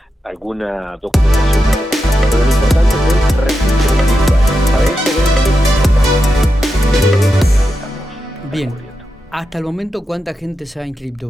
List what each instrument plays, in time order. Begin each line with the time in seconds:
1.14 sub bass G1, ambient pad D3 G3 A3 E4, supersaw synth A3 E4 G4 B4 D5, harp E4, kick, closed hi-hat
1.34 sub bass G1, supersaw synth A3 E4 G4 B4 D5, harp A4, closed hi-hat
1.53 harp E4, closed hi-hat
1.64 sub bass G1, supersaw synth A3 E4 G4 B4 D5
1.73 harp B4, cross-stick, closed hi-hat
1.92 harp E4, snare, closed hi-hat
2.03 sub bass G1, supersaw synth A3 E4 G4 B4 D5
2.12 harp A4, closed hi-hat
2.23 cross-stick
2.31 sub bass G1, supersaw synth A3 E4 G4 B4 D5, harp E4, closed hi-hat
2.51 harp B4, open hi-hat
2.62 sub bass G1, supersaw synth A3 E4 G4 B4 D5
2.71 sub bass G1, supersaw synth A3 E4 G4, harp E4, kick, closed hi-hat
2.90 sub bass G1, supersaw synth A3 E4 G4 B4 D5, harp A4, closed hi-hat
3.10 harp E4, closed hi-hat
3.21 sub bass G1, supersaw synth A3 E4 G4 B4 D5
3.30 harp B4, kick, closed hi-hat
3.49 harp E4, snare, closed hi-hat
3.60 sub bass G1, supersaw synth A3 E4 G4 B4 D5
3.69 harp A4, closed hi-hat
3.80 snare
3.88 sub bass G1, supersaw synth C4 E4 G4 B4 D5, harp E4, closed hi-hat
3.99 cross-stick
4.08 ambient pad C4, harp C5, open hi-hat
4.19 sub bass G1, supersaw synth C4 E4 G4 B4 D5
4.28 sub bass G1, supersaw synth C4 E4 G4 B4 D5, harp E4, kick, closed hi-hat
4.47 sub bass G1, supersaw synth C4 E4 G4 B4 D5, harp B4, closed hi-hat
4.67 harp E4, closed hi-hat
4.78 sub bass G1, supersaw synth C4 E4 G4 B4 D5
4.86 harp C5, cross-stick, closed hi-hat
4.97 digital synth lead G5
5.06 harp E4, snare, closed hi-hat
5.17 sub bass G1, supersaw synth C4 E4 G4 B4 D5
5.26 harp B4, digital synth lead E5, closed hi-hat
5.37 digital synth lead E5, cross-stick
5.45 sub bass G1, supersaw synth C4 E4 G4 B4 D5, harp E4, closed hi-hat
5.65 harp C5, digital synth lead D5, open hi-hat
5.76 sub bass G1, supersaw synth C4 E4 G4 B4 D5
5.84 sub bass G1, ambient pad F#3 A3 B3 F#4, supersaw synth A3 D4 F#4 B4 D5, harp F#4, kick, closed hi-hat
6.04 sub bass G1, supersaw synth A3 D4 F#4 B4 D5, harp B4, digital synth lead B4, closed hi-hat
6.24 harp F#4, closed hi-hat
6.35 sub bass G1, supersaw synth A3 D4 F#4 B4 D5
6.43 harp D5, kick, closed hi-hat
6.63 harp F#4, snare, closed hi-hat
6.74 sub bass G1, supersaw synth A3 D4 F#4 B4 D5
6.83 harp B4, closed hi-hat
6.93 digital synth lead B4, snare
7.02 sub bass G2, supersaw synth A3 D4 F#4 B4 D5, harp F#4, digital synth lead B4, closed hi-hat
7.13 cross-stick
7.22 harp D5, open hi-hat
7.33 sub bass G2, supersaw synth A3 D4 F#4 B4 D5
7.41 sub bass G1, supersaw synth A3 E4 G4 B4 D5, harp E4, kick, crash